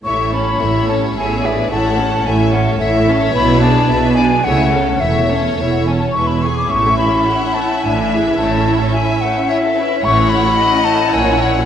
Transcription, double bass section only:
X:1
M:3/4
L:1/8
Q:1/4=108
K:A
V:1 name="Double bass section" clef=bass
A,,,2 A,,,2 A,,,2 | A,,,2 A,,,2 A,,,2 | B,,,2 B,,,2 C,,2 | E,,,2 E,,,2 E,,,2 |
A,,,2 z2 A,,,2 | A,,,2 z4 | [K:F#dor] A,,,2 z2 ^A,,,2 |]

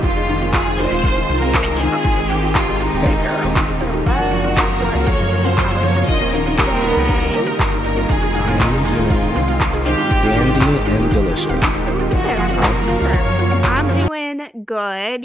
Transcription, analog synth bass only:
X:1
M:4/4
L:1/16
Q:1/4=119
K:Fm
V:1 name="Analog synth bass" clef=bass
F,,,6- F,,, E,,,3 C,,4- C,, z | A,,,6- A,,, E,,,3 z E,,,4- E,,, | _G,,,6- G,,, D,,2 _G,,6- G,, | E,,,6- E,,, D,,3 z2 G,,,4 |
F,,,6- F,,, E,,,3 C,,4- C,, z | A,,,6- A,,, E,,,3 z E,,,4- E,,, | _G,,,6- G,,, D,,2 _G,,6- G,, |]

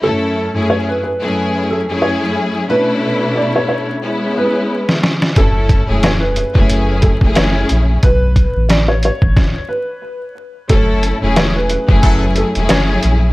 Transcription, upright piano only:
X:1
M:4/4
L:1/16
Q:"Swing 16ths" 1/4=90
K:F#m
V:1 name="Upright piano"
A4 c B B4 A2 c2 z2 | B4 d c c4 B3 z3 | A4 c B B4 A2 c2 z2 | B4 d c c4 B3 z3 |
A4 c B B4 A2 c2 z2 |]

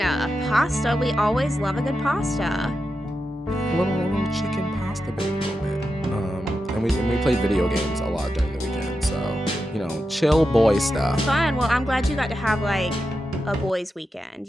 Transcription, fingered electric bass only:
X:1
M:4/4
L:1/16
Q:1/4=70
K:D
V:1 name="Fingered electric bass" clef=bass
D,,3 D,,3 D,,4 A,,,6 | G,,,3 G,,,3 G,,,4 D,,6 | =C,,3 C,,3 C,,4 G,,,6 | C,,3 C,,3 C,,4 E,,,6 |]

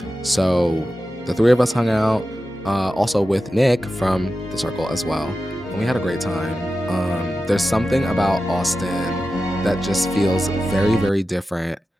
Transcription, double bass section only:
X:1
M:4/4
L:1/8
Q:1/4=65
K:Bbm
V:1 name="Double bass section" clef=bass
z8 | A,,,2 A,,,2 G,,,2 G,,,2 | F,,,2 F,,,2 G,,,2 G,,,2 |]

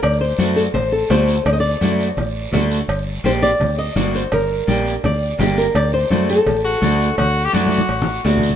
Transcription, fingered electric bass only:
X:1
M:4/4
L:1/8
Q:1/4=168
K:Dphr
V:1 name="Fingered electric bass" clef=bass
D,,2 ^F,,2 A,,,2 D,,2 | D,,2 ^F,,2 A,,,2 D,,2 | G,,,2 B,,,2 D,,2 G,,,2 | G,,,2 B,,,2 D,,2 G,,,2 |
D,,2 ^F,,2 A,,,2 D,,2 | D,,2 ^F,,2 A,,,2 D,,2 |]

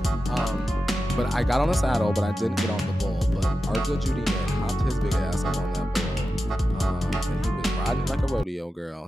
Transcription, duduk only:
X:1
M:4/4
L:1/8
Q:"Swing 16ths" 1/4=142
K:F#m
V:1 name="Duduk"
z D D ^E F2 D C- | C6- C z | z3 D F G F D | C D C2 z4 |
z D D ^E F2 D C |]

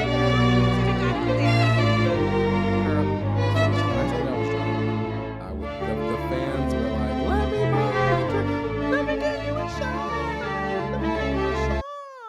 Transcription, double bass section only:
X:1
M:3/4
L:1/8
Q:1/4=169
K:Glyd
V:1 name="Double bass section" clef=bass
B,,,6 | [K:Dm] B,,,4 A,,,2 | G,,,6 | ^G,,,4 =B,,,2 |
A,,,4 A,,, z | D,,2 D,,2 D,,2 | D,,2 D,,2 D,,2 | F,,,2 F,,,2 G,,,2 |
A,,,2 A,,,2 A,,,2 | D,,2 D,,2 D,,2 | ^C,,2 C,,2 C,,2 |]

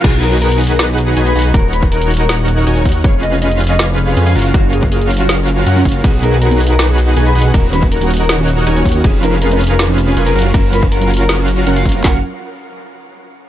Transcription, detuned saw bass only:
X:1
M:4/4
L:1/8
Q:1/4=160
K:F#
V:1 name="Detuned saw bass" clef=bass
B,,,6 B,,, B,,, | D,,,6 D,,, D,, | E,,,6 E,, F,,, | F,,,6 F,, F,,, |
B,,,6 B,,, B,,, | D,,,6 D,,, D,, | E,,,6 E,,, F,,, | F,,,6 F,,, F,,, |
F,,, z6 z |]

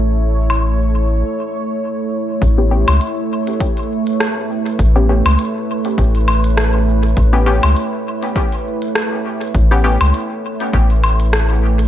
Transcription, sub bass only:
X:1
M:4/4
L:1/16
Q:"Swing 16ths" 1/4=101
K:Amix
V:1 name="Sub bass" clef=bass
A,,,8 z8 | A,,,3 C,, z12 | A,,,3 C,, z4 A,,,8 | A,,,3 C,, z12 |
A,,,3 C,, z4 A,,,8 |]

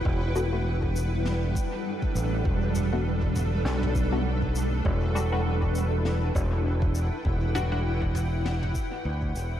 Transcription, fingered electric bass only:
X:1
M:4/4
L:1/8
Q:"Swing 16ths" 1/4=100
K:G
V:1 name="Fingered electric bass" clef=bass
E,,,4- E,,, z2 A,,, | E,,,4 B,,,4 | E,,,4- E,,, E,,,2 z | E,,,4- E,,, z D,, E,,, |]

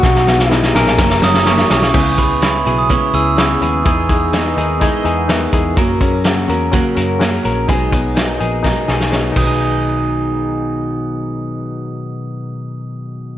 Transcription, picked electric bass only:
X:1
M:4/4
L:1/16
Q:1/4=125
K:B
V:1 name="Picked electric bass" clef=bass
B,,,6 A,,,2 F,,,2 F,,,4 B,,,2 | C,,6 B,,,3 z C,,4 D,,2 | E,,6 D,,3 z E,,4 E,,2 | F,,6 E,,3 z F,,4 A,,,2 |
B,,,6 A,,,3 z B,,,4 B,,,2- | B,,,16- | B,,,16 |]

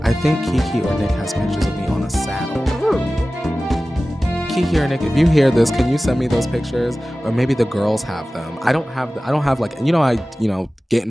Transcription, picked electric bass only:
X:1
M:4/4
L:1/16
Q:"Swing 16ths" 1/4=115
K:Fmix
V:1 name="Picked electric bass" clef=bass
F,,,2 z F,,2 z F,,,2 z2 G,,,2 G,,,2 =B,,,2 | C,,2 z C, z2 C,,2 z2 =E,,2 E,,2 =E,,,2 | F,,,2 z F,, z2 F,,,2 z2 A,,,2 z2 A,,,2 | C,,16- |
C,,16 |]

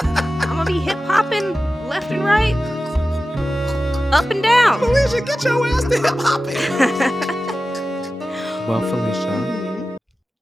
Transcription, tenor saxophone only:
X:1
M:4/4
L:1/16
Q:"Swing 16ths" 1/4=72
K:Ebm
V:1 name="Tenor saxophone"
G4 D3 E8- E | D4 C A, A,3 z6 z | G4 D3 E8- E |]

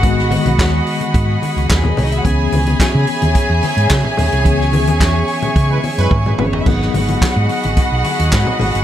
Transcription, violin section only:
X:1
M:4/4
L:1/16
Q:1/4=108
K:G#m
V:1 name="Violin section"
[Ff]12 z/2 [G,G]/2 [A,A]/2 [B,B]/2 [Cc]/2 [Dd]/2 [Ee]/2 [Ff]/2 | [Gg]16- | [Gg]12- [Gg]3/2 z/2 [B,B]/2 [Cc]/2 [Dd]/2 [Ee]/2 | [Ff]16 |]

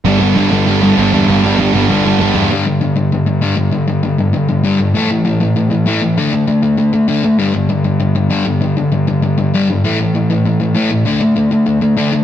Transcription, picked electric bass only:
X:1
M:4/4
L:1/8
Q:1/4=196
K:Glyd
V:1 name="Picked electric bass" clef=bass
G,,, G,,, G,,, G,,, G,,,2 G,,, E,, | G,,, G,,, G,,, G,,, G,,,2 G,,, E,, | z8 | z8 |
z8 | z8 | z8 | z8 |
z8 | z8 |]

